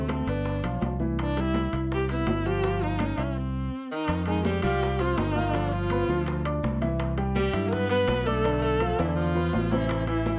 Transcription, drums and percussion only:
0.08 high bongo medium
0.08 high conga medium
0.08 high timbale medium
0.08 low timbale medium
0.27 high bongo soft
0.27 high timbale medium
0.45 high bongo medium
0.45 high conga soft
0.64 high conga soft
0.64 high timbale loud
0.81 high bongo soft
0.81 low bongo medium
0.81 high conga medium
0.81 high timbale medium
0.81 low timbale medium
1.00 high bongo soft
1.00 high conga medium
1.18 high bongo medium
1.18 high conga soft
1.18 high timbale medium
1.36 high bongo soft
1.36 high conga soft
1.36 high timbale medium
1.54 high bongo medium
1.54 high conga medium
1.54 low timbale medium
1.72 high bongo soft
1.72 high conga soft
1.72 high timbale medium
1.91 high bongo medium
1.91 high conga soft
2.09 high conga soft
2.09 high timbale medium
2.27 high bongo soft
2.27 low bongo medium
2.27 high conga medium
2.27 high timbale medium
2.27 low timbale medium
2.46 high bongo soft
2.46 high conga soft
2.63 high bongo medium
2.63 high conga soft
2.63 high timbale medium
2.82 high bongo soft
2.82 high conga soft
2.99 high bongo medium
2.99 high conga medium
2.99 high timbale medium
2.99 low timbale medium
3.18 high bongo soft
3.18 high timbale medium
4.08 high bongo medium
4.08 high conga soft
4.08 high timbale medium
4.26 high conga soft
4.26 high timbale medium
4.45 high bongo medium
4.45 high conga loud
4.62 high conga soft
4.62 low conga medium
4.62 high timbale medium
4.81 high bongo medium
4.81 high conga soft
4.99 high conga soft
4.99 high timbale medium
5.17 high bongo medium
5.17 low bongo medium
5.17 high conga medium
5.17 high timbale medium
5.17 low timbale medium
5.36 high conga medium
5.53 high bongo medium
5.53 high conga soft
5.53 high timbale medium
5.72 high bongo soft
5.72 high conga soft
5.90 high bongo medium
5.90 high conga medium
5.90 high timbale medium
6.10 high bongo soft
6.26 high bongo medium
6.26 high conga soft
6.26 high timbale medium
6.45 high conga soft
6.45 high timbale loud
6.63 high bongo medium
6.63 low bongo medium
6.63 high conga medium
6.81 high bongo soft
6.81 high conga medium
6.81 high timbale medium
6.99 high bongo medium
6.99 high conga soft
6.99 high timbale medium
7.18 high conga soft
7.18 high timbale medium
7.36 high bongo medium
7.36 high conga medium
7.53 high conga soft
7.53 low conga medium
7.53 high timbale loud
7.73 high bongo medium
7.73 high conga soft
7.73 low conga medium
7.89 high conga soft
7.89 high timbale medium
8.08 high bongo medium
8.08 low bongo medium
8.08 high conga medium
8.08 high timbale medium
8.08 low timbale medium
8.27 high conga medium
8.44 high bongo medium
8.44 high conga soft
8.44 high timbale medium
8.63 high bongo soft
8.63 high conga soft
8.80 high bongo medium
8.80 high conga medium
8.80 high timbale medium
8.99 high bongo loud
8.99 high timbale medium
9.18 high conga soft
9.35 low bongo medium
9.35 high conga soft
9.53 low bongo medium
9.53 high conga medium
9.53 low timbale medium
9.71 low bongo loud
9.71 high conga medium
9.71 low timbale medium
9.89 high bongo medium
9.89 high timbale loud
10.07 high conga soft
10.07 high timbale medium
10.26 high bongo medium
10.26 high conga loud

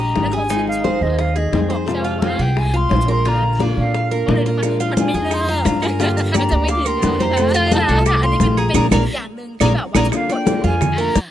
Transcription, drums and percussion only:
0.16 high bongo medium
0.16 low bongo medium
0.16 high conga medium
0.33 high conga soft
0.50 high bongo medium
0.50 high conga soft
0.67 high bongo soft
0.67 high conga soft
0.85 high bongo medium
0.85 high conga medium
1.02 high bongo soft
1.02 high conga soft
1.19 high bongo medium
1.19 high conga soft
1.37 high conga soft
1.53 high bongo medium
1.53 low bongo medium
1.53 high conga medium
1.70 high bongo soft
1.88 high bongo medium
1.88 high conga soft
2.05 high conga soft
2.22 high bongo medium
2.22 high conga medium
2.40 high conga soft
2.57 high bongo medium
2.57 high conga soft
2.74 high conga soft
2.91 high bongo medium
2.91 low bongo medium
2.91 high conga medium
3.08 high conga soft
3.25 high bongo medium
3.25 high conga soft
3.43 high bongo soft
3.43 high conga soft
3.60 high bongo medium
3.60 high conga medium
3.77 high bongo soft
3.77 high conga soft
3.94 high bongo medium
3.94 high conga soft
4.11 high conga soft
4.28 high bongo medium
4.28 low bongo medium
4.28 high conga medium
4.46 high bongo soft
4.63 high bongo medium
4.63 high conga soft
4.63 claves medium
4.63 maracas medium
4.80 high conga soft
4.80 maracas medium
4.97 high bongo medium
4.97 high conga medium
4.97 maracas medium
5.14 high conga soft
5.14 maracas soft
5.31 high bongo medium
5.31 high conga soft
5.31 claves medium
5.31 maracas medium
5.49 high conga soft
5.65 high bongo medium
5.65 low bongo medium
5.65 high conga medium
5.65 maracas medium
5.82 high conga soft
5.82 claves medium
5.82 maracas soft
6.00 high bongo medium
6.00 high conga soft
6.00 maracas medium
6.17 high bongo soft
6.17 high conga soft
6.17 maracas medium
6.34 high bongo soft
6.34 high conga medium
6.34 claves medium
6.34 maracas medium
6.51 high bongo soft
6.51 high conga soft
6.51 maracas soft
6.68 high bongo medium
6.68 high conga soft
6.68 maracas medium
6.85 high conga soft
6.85 claves medium
6.85 maracas medium
7.02 high bongo medium
7.02 low bongo medium
7.02 high conga medium
7.02 maracas medium
7.20 high bongo soft
7.20 high conga medium
7.20 maracas soft
7.37 high bongo medium
7.37 high conga soft
7.37 claves medium
7.37 maracas medium
7.54 high conga soft
7.54 maracas medium
7.72 high bongo soft
7.72 high conga medium
7.72 maracas medium
7.89 high conga soft
7.89 maracas soft
8.06 high bongo medium
8.06 high conga soft
8.06 claves medium
8.06 maracas medium
8.23 high conga soft
8.40 high bongo medium
8.40 low bongo medium
8.40 high conga medium
8.40 maracas medium
8.57 high conga soft
8.57 claves medium
8.57 maracas soft
8.74 high bongo medium
8.74 high conga medium
8.74 claves medium
8.74 maracas medium
8.91 high bongo medium
8.91 high conga loud
8.91 claves loud
8.91 maracas medium
9.60 high bongo medium
9.60 high conga loud
9.60 claves medium
9.60 maracas loud
9.95 high bongo medium
9.95 high conga loud
9.95 claves loud
9.95 maracas medium
10.12 high bongo medium
10.12 high conga soft
10.12 claves medium
10.12 maracas medium
10.29 high conga soft
10.29 maracas soft
10.47 high bongo medium
10.47 high conga loud
10.47 maracas medium
10.64 high conga medium
10.64 maracas soft
10.81 high bongo medium
10.81 high conga soft
10.81 low conga medium
10.81 claves medium
10.81 maracas medium
10.99 high conga soft
10.99 maracas soft
11.16 high bongo medium
11.16 low bongo medium
11.16 high conga medium
11.16 maracas medium

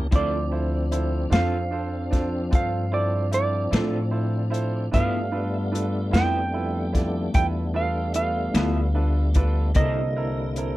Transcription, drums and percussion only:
0.12 kick medium
0.12 closed hi-hat medium
0.92 closed hi-hat medium
1.32 snare medium
1.32 closed hi-hat medium
2.13 kick medium
2.13 snare soft
2.13 closed hi-hat soft
2.53 kick medium
2.53 closed hi-hat medium
3.33 closed hi-hat soft
3.73 snare medium
3.73 closed hi-hat medium
4.54 closed hi-hat soft
4.94 kick medium
4.94 closed hi-hat medium
5.75 closed hi-hat soft
6.14 snare medium
6.14 closed hi-hat medium
6.95 kick medium
6.95 snare soft
6.95 closed hi-hat medium
7.34 kick loud
7.34 closed hi-hat medium
8.14 closed hi-hat medium
8.55 snare medium
8.55 closed hi-hat medium
9.34 kick medium
9.34 closed hi-hat medium
9.75 kick medium
9.75 closed hi-hat medium
10.56 closed hi-hat medium

